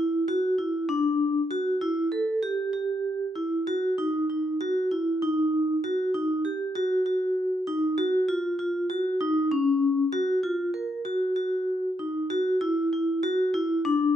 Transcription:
Already playing: E4
0.28 F#4
0.58 E4
0.89 D4
1.51 F#4
1.81 E4
2.12 A4
2.43 G4
2.73 G4
3.36 E4
3.67 F#4
3.98 D#4
4.30 D#4
4.61 F#4
4.91 E4
5.22 D#4
5.84 F#4
6.14 D#4
6.45 G4
6.75 F#4
7.06 F#4
7.67 D#4
7.98 F#4
8.29 F4
8.59 F4
8.90 F#4
9.21 D#4
9.52 C#4
10.13 F#4
10.43 F4
10.74 A#4
11.05 F#4
11.36 F#4
11.99 D#4
12.30 F#4
12.61 E4
12.93 E4
13.23 F#4
13.54 E4
13.85 D4

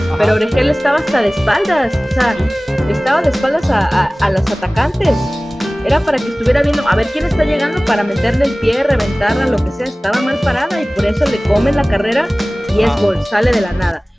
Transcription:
Already playing: F1 F3 A#3 D4 G4 A#4
0.23 G1, open hi-hat
0.41 closed hi-hat
0.52 D2 F#3 C4 D4 A4 C5, kick, closed hi-hat
0.80 closed hi-hat
0.98 C2, closed hi-hat
1.08 snare, clap, closed hi-hat
1.12 D5
1.27 C2
1.37 C2, kick, open hi-hat
1.55 closed hi-hat
1.65 C5, snare, closed hi-hat
1.83 C2
1.93 C2, kick, closed hi-hat
2.11 kick, closed hi-hat
2.21 D2, snare, clap, closed hi-hat
2.39 D2, kick
2.50 open hi-hat
2.68 C#2, closed hi-hat
2.78 D2 F#3 C4 D4 A4, kick, closed hi-hat
3.07 closed hi-hat, tambourine
3.24 F#2, kick, closed hi-hat
3.34 snare, clap, closed hi-hat, tambourine
3.63 F#2, kick, open hi-hat, tambourine
3.81 kick, closed hi-hat
3.91 D2, snare, closed hi-hat, tambourine
4.20 D2, closed hi-hat, tambourine
4.37 C2, kick, closed hi-hat
4.47 snare, clap, closed hi-hat, tambourine
4.66 A1
4.76 A#1, kick, open hi-hat, tambourine
4.94 B1, closed hi-hat
5.04 C2 E3 A#3 D4 A5, kick, closed hi-hat, crash
5.33 closed hi-hat, tambourine
5.51 A#1, closed hi-hat
5.61 G4, snare, clap, closed hi-hat, tambourine
5.79 A#1
5.90 A#1, kick, open hi-hat, tambourine
6.08 closed hi-hat
6.18 A#4, snare, closed hi-hat, tambourine
6.36 A#1
6.46 A#1, kick, closed hi-hat, tambourine
6.64 D5, kick, closed hi-hat
6.74 C2, snare, clap, closed hi-hat, tambourine
6.92 C2, kick
7.03 C5, open hi-hat, tambourine
7.21 F#1, closed hi-hat
7.31 G1 F3 A#3 D4 G4 A4, kick, closed hi-hat
7.60 closed hi-hat, tambourine
7.77 A#1, kick, closed hi-hat
7.87 A#4, snare, clap, closed hi-hat, tambourine
8.07 A#4
8.16 A#1 C5, kick, open hi-hat, tambourine
8.34 kick, closed hi-hat
8.44 A#4, snare, closed hi-hat, tambourine
8.62 G1
8.73 closed hi-hat, tambourine
8.90 G1, kick, closed hi-hat
9.00 F1 A4, snare, clap, closed hi-hat, tambourine
9.28 D2 F3 C4 D4 A4, open hi-hat, tambourine
9.47 closed hi-hat
9.58 kick, closed hi-hat
9.86 closed hi-hat, tambourine
10.04 F2, closed hi-hat
10.14 D5, snare, clap, closed hi-hat, tambourine
10.32 F2
10.43 F2, kick, open hi-hat, tambourine
10.60 closed hi-hat
10.70 C5, snare, closed hi-hat, tambourine
10.89 D2
10.99 D2 A#4, kick, closed hi-hat, tambourine
11.17 kick, closed hi-hat
11.26 D2 A4, snare, clap, closed hi-hat, tambourine
11.45 D2, kick
11.55 G1 F3 A#3 D4 G4, open hi-hat, tambourine
11.73 closed hi-hat
11.84 kick, closed hi-hat
12.12 A#4, closed hi-hat, tambourine
12.30 G1, kick, closed hi-hat
12.40 snare, clap, closed hi-hat, tambourine
12.69 G1 D5, kick, open hi-hat, tambourine
12.87 kick, closed hi-hat
12.97 G2, snare, closed hi-hat, tambourine
13.15 G1
13.25 closed hi-hat, tambourine
13.43 G1, kick, closed hi-hat
13.53 snare, clap, closed hi-hat, tambourine
13.71 F1
13.82 G1, kick, open hi-hat, tambourine

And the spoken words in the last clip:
Pero Oregel estaba hasta de espaldas, o sea, estaba de espaldas a, a, a las atacantes era para que estuviera viendo a ver quién está llegando para meterle el pie, reventarla, lo que sea. Estaba mal parada y por eso le comen la carrera y es gol, sale de la nada.